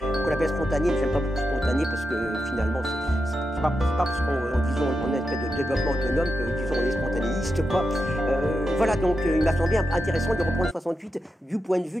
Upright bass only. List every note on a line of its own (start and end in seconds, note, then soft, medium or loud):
0.00 0.24 G1 loud
0.26 0.60 G1 medium
0.63 1.09 G1 medium
1.12 1.58 G1 loud
1.62 2.19 D2 loud
2.22 2.56 D2 medium
2.58 3.04 D2 loud
3.07 3.53 D2 loud
3.56 3.79 C2 loud
3.81 4.15 D2 loud
4.17 4.51 D2 medium
4.53 4.99 D2 loud
5.02 5.48 D2 loud
5.51 5.74 F1 medium
5.75 6.10 G1 loud
6.12 6.46 G1 medium
6.48 6.94 G1 loud
6.97 7.43 G1 loud
7.46 7.69 F1 loud
7.71 8.05 G1 loud
8.07 8.41 G1 loud
8.43 8.89 G1 loud
8.93 9.38 G1 loud
9.42 9.99 F1 loud
10.02 10.36 F1 medium
10.39 10.71 F1 loud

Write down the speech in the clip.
qu'on appelle spontané, mais j'aime pas beaucoup spontané parce que finalement, c'est pas, pas parce qu'on disons on a une espèce de développement autonome que disons on est spontanéiste, quoi. Euh, voilà, donc euh, il m'a semblé intéressant de reprendre 68 du point de vue